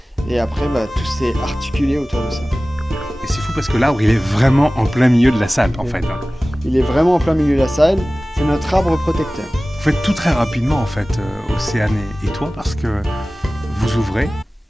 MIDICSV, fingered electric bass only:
0, 0, Header, 1, 2, 480
1, 0, Start_track
1, 0, Key_signature, -1, "minor"
1, 0, Tempo, 779524
1, 112, Time_signature, 4, 2, 24, 8
1, 8885, End_track
2, 0, Start_track
2, 0, Title_t, "Fingered electric bass"
2, 0, Program_c, 0, 33
2, 114, Note_on_c, 0, 38, 86
2, 327, Note_off_c, 0, 38, 0
2, 354, Note_on_c, 0, 36, 78
2, 460, Note_off_c, 0, 36, 0
2, 594, Note_on_c, 0, 38, 80
2, 807, Note_off_c, 0, 38, 0
2, 833, Note_on_c, 0, 36, 83
2, 1046, Note_off_c, 0, 36, 0
2, 1072, Note_on_c, 0, 38, 110
2, 1179, Note_off_c, 0, 38, 0
2, 1313, Note_on_c, 0, 36, 96
2, 1420, Note_off_c, 0, 36, 0
2, 1436, Note_on_c, 0, 38, 81
2, 1541, Note_off_c, 0, 38, 0
2, 1551, Note_on_c, 0, 38, 88
2, 1766, Note_off_c, 0, 38, 0
2, 2033, Note_on_c, 0, 31, 101
2, 2246, Note_off_c, 0, 31, 0
2, 2272, Note_on_c, 0, 31, 77
2, 2379, Note_off_c, 0, 31, 0
2, 2512, Note_on_c, 0, 34, 91
2, 2726, Note_off_c, 0, 34, 0
2, 2749, Note_on_c, 0, 31, 82
2, 2964, Note_off_c, 0, 31, 0
2, 3472, Note_on_c, 0, 34, 86
2, 3900, Note_off_c, 0, 34, 0
2, 3954, Note_on_c, 0, 38, 92
2, 4167, Note_off_c, 0, 38, 0
2, 4193, Note_on_c, 0, 36, 78
2, 4300, Note_off_c, 0, 36, 0
2, 4435, Note_on_c, 0, 38, 81
2, 4648, Note_off_c, 0, 38, 0
2, 4673, Note_on_c, 0, 36, 72
2, 4887, Note_off_c, 0, 36, 0
2, 4914, Note_on_c, 0, 38, 92
2, 5020, Note_off_c, 0, 38, 0
2, 5155, Note_on_c, 0, 36, 90
2, 5261, Note_off_c, 0, 36, 0
2, 5272, Note_on_c, 0, 38, 79
2, 5379, Note_off_c, 0, 38, 0
2, 5392, Note_on_c, 0, 38, 90
2, 5607, Note_off_c, 0, 38, 0
2, 5874, Note_on_c, 0, 31, 104
2, 6088, Note_off_c, 0, 31, 0
2, 6114, Note_on_c, 0, 31, 78
2, 6221, Note_off_c, 0, 31, 0
2, 6355, Note_on_c, 0, 34, 80
2, 6568, Note_off_c, 0, 34, 0
2, 6593, Note_on_c, 0, 31, 85
2, 6807, Note_off_c, 0, 31, 0
2, 6834, Note_on_c, 0, 34, 94
2, 6941, Note_off_c, 0, 34, 0
2, 7075, Note_on_c, 0, 34, 94
2, 7182, Note_off_c, 0, 34, 0
2, 7198, Note_on_c, 0, 33, 87
2, 7303, Note_off_c, 0, 33, 0
2, 7314, Note_on_c, 0, 31, 93
2, 7742, Note_off_c, 0, 31, 0
2, 7795, Note_on_c, 0, 38, 102
2, 8009, Note_off_c, 0, 38, 0
2, 8036, Note_on_c, 0, 36, 79
2, 8142, Note_off_c, 0, 36, 0
2, 8275, Note_on_c, 0, 38, 91
2, 8489, Note_off_c, 0, 38, 0
2, 8513, Note_on_c, 0, 36, 74
2, 8728, Note_off_c, 0, 36, 0
2, 8755, Note_on_c, 0, 38, 94
2, 8862, Note_off_c, 0, 38, 0
2, 8885, End_track
0, 0, End_of_file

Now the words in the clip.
Et après bah, tout s'est articulé autour de ça. Et c'est fou parce que l'arbre il est vraiment en plein milieu de la salle en fait. Hein. Il est vraiment en plein milieu de la salle. C'est notre arbre protecteur. Vous faites tout très rapidement, en fait, euh, Océane et, toi, parce que vous ouvrez,